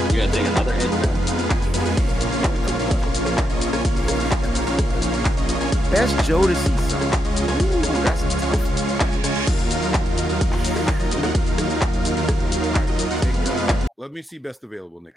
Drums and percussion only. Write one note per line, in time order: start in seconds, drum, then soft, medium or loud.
0.10 kick loud
0.10 closed hi-hat loud
0.10 ride medium
0.10 shaker soft
0.22 closed hi-hat soft
0.22 shaker soft
0.33 cross-stick medium
0.33 open hi-hat loud
0.33 shaker medium
0.45 closed hi-hat soft
0.45 shaker soft
0.57 kick loud
0.57 clap loud
0.57 closed hi-hat medium
0.57 ride medium
0.57 shaker soft
0.68 closed hi-hat soft
0.68 shaker soft
0.80 open hi-hat loud
0.80 shaker medium
0.92 closed hi-hat soft
0.92 shaker soft
1.04 kick loud
1.04 cross-stick medium
1.04 closed hi-hat medium
1.04 ride medium
1.04 shaker soft
1.15 closed hi-hat soft
1.27 open hi-hat loud
1.27 shaker medium
1.39 closed hi-hat soft
1.39 shaker soft
1.50 kick loud
1.50 clap loud
1.50 closed hi-hat medium
1.50 ride medium
1.50 shaker soft
1.62 closed hi-hat soft
1.62 shaker soft
1.74 open hi-hat loud
1.74 shaker medium
1.86 closed hi-hat soft
1.86 shaker soft
1.97 kick loud
1.97 closed hi-hat medium
1.97 ride medium
1.97 shaker soft
2.09 closed hi-hat soft
2.09 shaker soft
2.21 open hi-hat loud
2.21 shaker medium
2.33 closed hi-hat soft
2.33 shaker soft
2.44 kick loud
2.44 clap loud
2.44 closed hi-hat medium
2.44 ride medium
2.44 shaker soft
2.56 closed hi-hat soft
2.68 open hi-hat medium
2.68 shaker medium
2.79 closed hi-hat soft
2.79 shaker soft
2.91 kick loud
2.91 closed hi-hat medium
2.91 ride medium
2.91 shaker soft
3.03 clap soft
3.03 closed hi-hat soft
3.15 open hi-hat loud
3.15 shaker medium
3.26 cross-stick medium
3.26 closed hi-hat soft
3.26 shaker soft
3.38 kick loud
3.38 clap loud
3.38 closed hi-hat medium
3.38 ride medium
3.38 shaker soft
3.50 closed hi-hat soft
3.50 shaker soft
3.61 open hi-hat loud
3.61 shaker medium
3.73 cross-stick medium
3.73 closed hi-hat soft
3.73 shaker soft
3.85 kick loud
3.85 closed hi-hat loud
3.85 ride medium
3.85 shaker soft
3.97 closed hi-hat soft
3.97 shaker soft
4.08 cross-stick medium
4.08 open hi-hat loud
4.08 shaker medium
4.20 closed hi-hat soft
4.20 shaker soft
4.31 kick loud
4.31 clap loud
4.31 closed hi-hat medium
4.31 ride medium
4.31 shaker soft
4.43 closed hi-hat soft
4.43 shaker soft
4.55 open hi-hat medium
4.55 shaker medium
4.67 closed hi-hat soft
4.67 shaker soft
4.79 kick loud
4.79 cross-stick medium
4.79 closed hi-hat medium
4.79 ride medium
4.79 shaker soft
4.90 closed hi-hat soft
5.02 open hi-hat loud
5.02 shaker medium
5.14 closed hi-hat soft
5.14 shaker soft
5.25 kick loud
5.25 clap loud
5.25 closed hi-hat medium
5.25 ride medium
5.25 shaker soft
5.37 closed hi-hat soft
5.37 shaker soft
5.49 open hi-hat medium
5.49 shaker medium
5.61 closed hi-hat soft
5.61 shaker soft
5.72 kick loud
5.72 closed hi-hat medium
5.72 ride medium
5.72 shaker soft
5.84 closed hi-hat soft
5.84 shaker soft
5.96 open hi-hat loud
5.96 shaker medium
6.08 closed hi-hat soft
6.08 shaker soft
6.19 kick loud
6.19 clap loud
6.19 closed hi-hat loud
6.19 ride medium
6.19 shaker soft
6.31 closed hi-hat soft
6.43 open hi-hat medium
6.43 shaker medium
6.54 closed hi-hat soft
6.54 shaker soft
6.66 kick loud
6.66 closed hi-hat loud
6.66 ride medium
6.66 shaker soft
6.78 clap soft
6.78 closed hi-hat soft
6.90 open hi-hat loud
6.90 shaker medium
7.01 cross-stick medium
7.01 closed hi-hat soft
7.01 shaker soft
7.13 kick loud
7.13 clap loud
7.13 closed hi-hat loud
7.13 ride medium
7.13 shaker medium
7.25 closed hi-hat soft
7.25 shaker soft
7.36 open hi-hat medium
7.36 shaker medium
7.48 cross-stick medium
7.48 closed hi-hat soft
7.48 shaker soft
7.60 kick loud
7.60 closed hi-hat loud
7.60 ride medium
7.60 shaker soft
7.72 closed hi-hat soft
7.72 shaker soft
7.83 cross-stick medium
7.83 open hi-hat loud
7.83 shaker medium
7.95 clap soft
7.95 closed hi-hat soft
7.95 shaker soft
8.06 kick loud
8.06 clap loud
8.06 closed hi-hat loud
8.06 ride medium
8.06 shaker soft
8.18 closed hi-hat soft
8.18 shaker soft
8.30 open hi-hat medium
8.30 shaker medium
8.42 closed hi-hat soft
8.42 shaker soft
8.54 kick loud
8.54 cross-stick medium
8.54 closed hi-hat loud
8.54 ride medium
8.54 shaker soft
8.65 closed hi-hat soft
8.65 shaker soft
8.77 open hi-hat loud
8.77 shaker medium
8.89 closed hi-hat soft
8.89 shaker soft
9.00 kick loud
9.00 clap loud
9.00 closed hi-hat loud
9.00 ride medium
9.00 shaker soft
9.12 closed hi-hat soft
9.12 shaker soft
9.24 cross-stick medium
9.24 open hi-hat medium
9.24 shaker medium
9.36 closed hi-hat soft
9.36 shaker soft
9.47 kick loud
9.47 closed hi-hat loud
9.47 crash medium
9.47 ride medium
9.47 shaker soft
9.59 closed hi-hat soft
9.59 shaker soft
9.71 open hi-hat loud
9.71 shaker medium
9.82 closed hi-hat soft
9.82 shaker soft
9.94 kick loud
9.94 clap loud
9.94 closed hi-hat loud
9.94 ride medium
9.94 shaker soft
10.06 closed hi-hat soft
10.18 open hi-hat loud
10.18 shaker medium
10.29 closed hi-hat soft
10.29 shaker soft
10.41 kick loud
10.41 closed hi-hat loud
10.41 ride medium
10.41 shaker soft
10.53 clap soft
10.53 closed hi-hat soft
10.65 open hi-hat loud
10.65 shaker medium
10.76 cross-stick medium
10.76 closed hi-hat soft
10.76 shaker soft
10.88 kick loud
10.88 clap loud
10.88 closed hi-hat loud
10.88 ride medium
10.88 shaker soft
11.00 closed hi-hat soft
11.00 shaker soft
11.11 open hi-hat loud
11.11 shaker medium
11.23 cross-stick medium
11.23 closed hi-hat soft
11.23 shaker soft
11.35 kick loud
11.35 closed hi-hat loud
11.35 ride medium
11.35 shaker soft
11.47 closed hi-hat soft
11.47 shaker soft
11.58 cross-stick medium
11.58 open hi-hat loud
11.58 shaker medium
11.70 closed hi-hat soft
11.70 shaker soft
11.82 kick loud
11.82 clap loud
11.82 closed hi-hat loud
11.82 ride medium
11.82 shaker soft
11.93 closed hi-hat soft
11.93 shaker soft
12.05 open hi-hat loud
12.05 shaker medium
12.17 closed hi-hat soft
12.17 shaker soft
12.29 kick loud
12.29 cross-stick medium
12.29 closed hi-hat loud
12.29 ride medium
12.29 shaker soft
12.40 closed hi-hat soft
12.52 open hi-hat loud
12.52 shaker medium
12.64 closed hi-hat soft
12.64 shaker soft
12.75 kick loud
12.75 clap loud
12.75 closed hi-hat loud
12.75 ride medium
12.75 shaker soft
12.87 closed hi-hat soft
12.87 shaker soft
12.99 open hi-hat loud
12.99 shaker medium
13.11 closed hi-hat soft
13.11 shaker soft
13.22 kick loud
13.22 closed hi-hat loud
13.22 ride medium
13.22 shaker soft
13.34 closed hi-hat soft
13.34 shaker soft
13.46 open hi-hat loud
13.46 shaker medium
13.58 closed hi-hat soft
13.58 shaker soft
13.69 kick loud
13.69 clap loud
13.69 closed hi-hat loud
13.69 ride medium
13.69 shaker soft
13.81 closed hi-hat soft